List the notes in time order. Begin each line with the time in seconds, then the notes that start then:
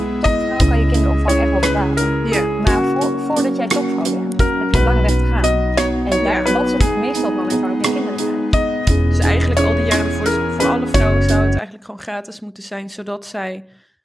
Already playing: B1 G#3 B3 E4 G#4
0.24 G#3 B3 E4 D#5, kick, closed hi-hat
0.59 C#2 C#3 G#3 C#4 E4 G#4, kick, closed hi-hat
0.94 G#3 C#4 E4, closed hi-hat
1.28 G#3 C#4 E4 C#5, closed hi-hat
1.63 G#3 C#4 E4 B4, cross-stick, closed hi-hat
1.97 G#3 C#4 E4 A#4, closed hi-hat
2.32 G#3 C#4 E4 G#4, closed hi-hat
2.66 F#1 F#3 A#3 C#4 F#4, kick, closed hi-hat
3.01 A#3 C#4 F#4, closed hi-hat
3.36 A#3 C#4 F#4, closed hi-hat
3.70 A#3 C#4 F#4, cross-stick, closed hi-hat
4.05 C#4 F#4, closed hi-hat
4.39 A#3 C#4 F#4 A#4, kick, closed hi-hat
4.72 B1 B3 D#4 F#4 B4, kick, closed hi-hat
5.08 B3 D#4 F#4, closed hi-hat
5.42 B3 D#4 F#4 D#5, closed hi-hat
5.77 B3 D#4 F#4 C#5, cross-stick, closed hi-hat
6.11 D#4 F#4 C#5, closed hi-hat
6.46 B3 D#4 F#4 B4, closed hi-hat
6.80 G#1 G#3 B3 D#4 G#4, kick, closed hi-hat
7.15 B3 D#4 G#4, closed hi-hat
7.50 B3 D#4 G#4, closed hi-hat
7.84 B3 D#4 G#4, cross-stick, closed hi-hat
8.18 D#4 G#4, closed hi-hat
8.53 B3 D#4 G#4 D#5, kick, closed hi-hat
8.86 E1 E3 C#4 E4 G#4, kick, closed hi-hat
9.22 C#4 E4 G#4, closed hi-hat
9.57 C#4 E4 G#4 C#5, closed hi-hat
9.91 C#4 E4 G#4, cross-stick, closed hi-hat
10.26 E4 G#4 A#4, closed hi-hat
10.60 C#4 E4 G#4 B4, closed hi-hat
10.94 F#1 F#3 B3 C#4 F#4 C#5, kick, closed hi-hat
11.29 B3 C#4 F#4, closed hi-hat